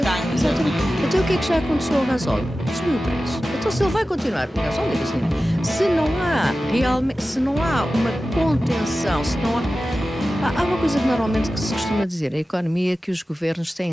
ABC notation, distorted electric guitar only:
X:1
M:4/4
L:1/16
Q:1/4=159
K:A
V:1 name="Distorted electric guitar" clef=bass
[A,,E,A,]2 [^A,,=F,] [E,,B,,] [E,,B,,E,]2 [=G,,D,] [=A,,E,] [G,,D,] [B,,^F,] [A,,E,A,]2 [E,,B,,E,]2 [D,A,D]2 | [E,,B,,E,]4 [B,,F,B,]2 z [E,,B,,] [A,,E,] [E,,B,,]2 [E,,B,,] [E,B,E]4 | [E,,B,,E,]3 z [A,,E,A,]3 [E,,B,,] [=G,,D,] z6 z | [A,,E,A,]4 [E,B,E]2 z [A,,E,] [D,A,] [A,,E,]2 [A,,E,] [A,EA]4 |
[A,,E,A,]3 z [D,A,D]3 [A,,E,] [=C,=G,] z6 z | [E,,B,,E,]4 [B,,F,B,]2 z [E,,B,,] [A,,E,] [E,,B,,]2 [E,,B,,] [E,B,E]4 | [D,A,D]2 [E,,B,,] [A,,E,] [E,,B,,E,]2 [=G,,D,] [B,,F,B,]2 [A,,E,] [E,,B,,E,]2 [G,,D,=G,]3 [E,,B,,] | [A,,E,A,]4 [E,B,E]2 z [A,,E,] [D,A,] [A,,E,]2 [A,,E,] [A,EA]4 |]